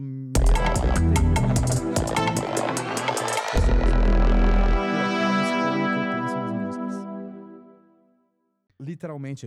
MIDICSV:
0, 0, Header, 1, 7, 480
1, 0, Start_track
1, 0, Key_signature, 1, "minor"
1, 0, Tempo, 402685
1, 420, Time_signature, 4, 2, 24, 8
1, 10335, End_track
2, 0, Start_track
2, 0, Title_t, "Brass ensemble"
2, 0, Program_c, 0, 61
2, 660, Note_on_c, 0, 55, 92
2, 660, Note_on_c, 0, 59, 84
2, 660, Note_on_c, 0, 64, 102
2, 876, Note_off_c, 0, 55, 0
2, 876, Note_off_c, 0, 59, 0
2, 876, Note_off_c, 0, 64, 0
2, 2580, Note_on_c, 0, 60, 100
2, 2580, Note_on_c, 0, 64, 93
2, 2580, Note_on_c, 0, 69, 114
2, 2723, Note_off_c, 0, 60, 0
2, 2723, Note_off_c, 0, 64, 0
2, 2723, Note_off_c, 0, 69, 0
2, 3911, Note_on_c, 0, 60, 79
2, 3911, Note_on_c, 0, 64, 73
2, 3911, Note_on_c, 0, 69, 87
2, 4035, Note_off_c, 0, 60, 0
2, 4035, Note_off_c, 0, 64, 0
2, 4035, Note_off_c, 0, 69, 0
2, 4260, Note_on_c, 0, 55, 100
2, 4260, Note_on_c, 0, 59, 90
2, 4260, Note_on_c, 0, 64, 110
2, 8745, Note_off_c, 0, 55, 0
2, 8745, Note_off_c, 0, 59, 0
2, 8745, Note_off_c, 0, 64, 0
2, 10335, End_track
3, 0, Start_track
3, 0, Title_t, "Supersaw synth"
3, 0, Program_c, 1, 81
3, 419, Note_on_c, 1, 55, 81
3, 420, Note_on_c, 1, 59, 75
3, 420, Note_on_c, 1, 64, 86
3, 2321, Note_off_c, 1, 55, 0
3, 2321, Note_off_c, 1, 59, 0
3, 2321, Note_off_c, 1, 64, 0
3, 2340, Note_on_c, 1, 57, 83
3, 2340, Note_on_c, 1, 60, 74
3, 2340, Note_on_c, 1, 64, 91
3, 4241, Note_off_c, 1, 57, 0
3, 4241, Note_off_c, 1, 60, 0
3, 4241, Note_off_c, 1, 64, 0
3, 4261, Note_on_c, 1, 55, 85
3, 4261, Note_on_c, 1, 59, 77
3, 4261, Note_on_c, 1, 64, 91
3, 8745, Note_off_c, 1, 55, 0
3, 8746, Note_off_c, 1, 59, 0
3, 8746, Note_off_c, 1, 64, 0
3, 10335, End_track
4, 0, Start_track
4, 0, Title_t, "Wobble bass"
4, 0, Program_c, 2, 39
4, 420, Note_on_c, 2, 28, 96
4, 642, Note_off_c, 2, 28, 0
4, 660, Note_on_c, 2, 28, 96
4, 882, Note_off_c, 2, 28, 0
4, 900, Note_on_c, 2, 35, 97
4, 1122, Note_off_c, 2, 35, 0
4, 2340, Note_on_c, 2, 33, 100
4, 2563, Note_off_c, 2, 33, 0
4, 2820, Note_on_c, 2, 31, 96
4, 3170, Note_off_c, 2, 31, 0
4, 3671, Note_on_c, 2, 33, 99
4, 3890, Note_off_c, 2, 33, 0
4, 3911, Note_on_c, 2, 33, 95
4, 4130, Note_off_c, 2, 33, 0
4, 4151, Note_on_c, 2, 33, 98
4, 4243, Note_off_c, 2, 33, 0
4, 4260, Note_on_c, 2, 28, 99
4, 5652, Note_off_c, 2, 28, 0
4, 10335, End_track
5, 0, Start_track
5, 0, Title_t, "Wobble bass"
5, 0, Program_c, 3, 39
5, 1140, Note_on_c, 3, 40, 96
5, 1603, Note_off_c, 3, 40, 0
5, 1620, Note_on_c, 3, 28, 98
5, 2082, Note_off_c, 3, 28, 0
5, 2580, Note_on_c, 3, 33, 91
5, 2803, Note_off_c, 3, 33, 0
5, 3191, Note_on_c, 3, 33, 96
5, 3650, Note_off_c, 3, 33, 0
5, 10335, End_track
6, 0, Start_track
6, 0, Title_t, "Riser"
6, 0, Program_c, 4, 103
6, 420, Note_on_c, 4, 60, 79
6, 4260, Note_off_c, 4, 60, 0
6, 10335, End_track
7, 0, Start_track
7, 0, Title_t, "Drums"
7, 420, Note_on_c, 9, 36, 94
7, 420, Note_on_c, 9, 42, 80
7, 539, Note_off_c, 9, 36, 0
7, 539, Note_off_c, 9, 42, 0
7, 551, Note_on_c, 9, 42, 36
7, 660, Note_off_c, 9, 42, 0
7, 660, Note_on_c, 9, 42, 54
7, 660, Note_on_c, 9, 77, 76
7, 779, Note_off_c, 9, 42, 0
7, 779, Note_off_c, 9, 77, 0
7, 791, Note_on_c, 9, 77, 73
7, 900, Note_on_c, 9, 36, 97
7, 900, Note_on_c, 9, 42, 80
7, 910, Note_off_c, 9, 77, 0
7, 1019, Note_off_c, 9, 36, 0
7, 1020, Note_off_c, 9, 42, 0
7, 1140, Note_on_c, 9, 42, 57
7, 1259, Note_off_c, 9, 42, 0
7, 1380, Note_on_c, 9, 36, 97
7, 1380, Note_on_c, 9, 42, 82
7, 1380, Note_on_c, 9, 77, 50
7, 1499, Note_off_c, 9, 36, 0
7, 1499, Note_off_c, 9, 42, 0
7, 1499, Note_off_c, 9, 77, 0
7, 1620, Note_on_c, 9, 42, 54
7, 1620, Note_on_c, 9, 77, 57
7, 1739, Note_off_c, 9, 42, 0
7, 1739, Note_off_c, 9, 77, 0
7, 1860, Note_on_c, 9, 36, 93
7, 1860, Note_on_c, 9, 42, 80
7, 1979, Note_off_c, 9, 36, 0
7, 1979, Note_off_c, 9, 42, 0
7, 1991, Note_on_c, 9, 42, 50
7, 2046, Note_off_c, 9, 42, 0
7, 2046, Note_on_c, 9, 42, 67
7, 2100, Note_off_c, 9, 42, 0
7, 2100, Note_on_c, 9, 42, 39
7, 2219, Note_off_c, 9, 42, 0
7, 2340, Note_on_c, 9, 36, 104
7, 2340, Note_on_c, 9, 42, 78
7, 2459, Note_off_c, 9, 36, 0
7, 2459, Note_off_c, 9, 42, 0
7, 2471, Note_on_c, 9, 42, 37
7, 2580, Note_off_c, 9, 42, 0
7, 2580, Note_on_c, 9, 42, 55
7, 2580, Note_on_c, 9, 77, 78
7, 2699, Note_off_c, 9, 42, 0
7, 2699, Note_off_c, 9, 77, 0
7, 2711, Note_on_c, 9, 77, 77
7, 2820, Note_on_c, 9, 36, 107
7, 2820, Note_on_c, 9, 42, 80
7, 2830, Note_off_c, 9, 77, 0
7, 2939, Note_off_c, 9, 36, 0
7, 2939, Note_off_c, 9, 42, 0
7, 3060, Note_on_c, 9, 42, 55
7, 3179, Note_off_c, 9, 42, 0
7, 3300, Note_on_c, 9, 36, 103
7, 3300, Note_on_c, 9, 42, 78
7, 3419, Note_off_c, 9, 36, 0
7, 3420, Note_off_c, 9, 42, 0
7, 3540, Note_on_c, 9, 36, 105
7, 3540, Note_on_c, 9, 42, 53
7, 3659, Note_off_c, 9, 36, 0
7, 3659, Note_off_c, 9, 42, 0
7, 3671, Note_on_c, 9, 77, 57
7, 3780, Note_on_c, 9, 36, 106
7, 3780, Note_on_c, 9, 42, 78
7, 3790, Note_off_c, 9, 77, 0
7, 3899, Note_off_c, 9, 42, 0
7, 3900, Note_off_c, 9, 36, 0
7, 3911, Note_on_c, 9, 36, 93
7, 3911, Note_on_c, 9, 42, 50
7, 3965, Note_off_c, 9, 42, 0
7, 3965, Note_on_c, 9, 42, 66
7, 4020, Note_off_c, 9, 36, 0
7, 4020, Note_off_c, 9, 42, 0
7, 4020, Note_on_c, 9, 36, 108
7, 4020, Note_on_c, 9, 42, 38
7, 4020, Note_on_c, 9, 77, 51
7, 4139, Note_off_c, 9, 42, 0
7, 4139, Note_off_c, 9, 77, 0
7, 4140, Note_off_c, 9, 36, 0
7, 4151, Note_on_c, 9, 36, 92
7, 4260, Note_off_c, 9, 36, 0
7, 4260, Note_on_c, 9, 36, 107
7, 4260, Note_on_c, 9, 43, 107
7, 4380, Note_off_c, 9, 36, 0
7, 4380, Note_off_c, 9, 43, 0
7, 10335, End_track
0, 0, End_of_file